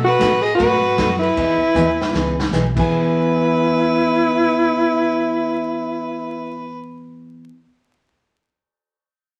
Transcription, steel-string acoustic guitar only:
0.19 0.31 B2 medium
0.19 0.31 F#3 medium
0.19 0.31 A3 medium
0.19 0.31 D#4 medium
0.19 0.31 F#4 medium
0.58 0.80 B2 medium
0.58 0.80 F#3 medium
0.58 0.80 A3 medium
0.58 0.80 D#4 medium
0.58 0.80 F#4 medium
0.97 1.08 B2 medium
0.97 1.09 F#3 medium
0.97 1.09 A3 medium
0.97 1.09 D#4 medium
0.97 1.09 F#4 medium
1.36 1.58 E3 soft
1.36 1.58 B3 medium
1.36 1.58 D#4 medium
1.36 1.58 G#4 medium
1.75 1.86 E3 medium
1.75 1.86 B3 medium
1.75 1.86 D#4 medium
1.75 1.86 G#4 medium
2.13 2.35 E3 medium
2.13 2.35 B3 medium
2.13 2.35 D#4 medium
2.13 2.35 G#4 medium
2.53 2.64 E3 medium
2.53 2.64 B3 medium
2.53 2.64 D#4 medium
2.53 2.64 G#4 medium
2.76 7.48 E3 medium
2.76 7.49 B3 medium
2.76 7.51 G#4 medium

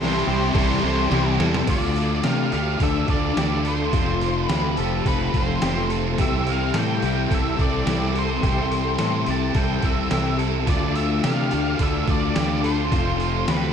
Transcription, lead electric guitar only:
0.00 0.53 C5 loud
0.54 1.35 C5 loud
1.70 2.24 D5 medium
2.25 2.52 F5 loud
2.53 2.82 F5 medium
2.83 3.10 E5 medium
3.10 3.67 D5 medium
3.67 4.43 C5 medium
4.43 4.78 B4 medium
4.78 5.07 A4 medium
5.07 5.36 B4 medium
5.38 5.88 C5 medium
6.21 6.49 E5 medium
6.50 6.77 F5 medium
6.79 7.35 G5 medium
7.34 7.61 E5 medium
7.62 8.13 D5 medium
8.19 9.33 C5 medium
9.30 9.57 A5 medium
9.58 9.85 G5 medium
9.85 10.37 E5 medium
10.70 10.96 D5 medium
10.96 11.24 E5 loud
11.25 11.82 F5 loud
11.83 12.10 E5 medium
12.11 12.67 D5 medium
12.65 13.49 C5 loud
13.50 13.72 B4 medium

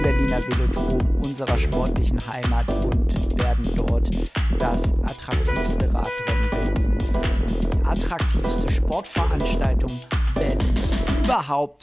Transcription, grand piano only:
0.76 0.87 B3 medium
0.76 0.87 E4 medium
0.76 0.87 G4 medium
0.76 0.87 B4 medium
1.72 1.83 B3 medium
1.72 1.83 E4 medium
1.72 1.83 G4 medium
1.72 1.83 B4 medium
2.68 2.79 B3 medium
2.68 2.79 E4 medium
2.68 2.79 G4 medium
2.68 2.79 D5 medium
4.60 4.71 B3 medium
4.60 4.71 E4 medium
4.60 4.71 G4 medium
4.60 4.71 B4 medium
5.56 5.67 B3 medium
5.56 5.67 E4 medium
5.56 5.67 G4 medium
5.56 5.67 B4 medium
6.52 6.63 B3 medium
6.52 6.63 E4 medium
6.52 6.63 G4 medium
6.52 6.63 D5 loud
7.14 7.28 B3 medium
7.14 7.28 E4 medium
7.14 7.28 G4 medium
7.14 7.28 B4 loud
8.44 8.55 B3 medium
8.44 8.55 E4 medium
8.44 8.55 G4 medium
8.44 8.55 B4 medium
9.40 9.51 B3 medium
9.40 9.51 E4 medium
9.40 9.51 G4 medium
9.40 9.51 B4 medium
10.36 10.47 B3 medium
10.36 10.47 E4 medium
10.36 10.47 G4 medium
10.36 10.47 D5 loud

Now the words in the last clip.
Berliner Velodrom unserer sportlichen Heimat und werden dort das attraktivste Radrennen Berlins und die attraktivste Sportveranstaltung Berlins überhaupt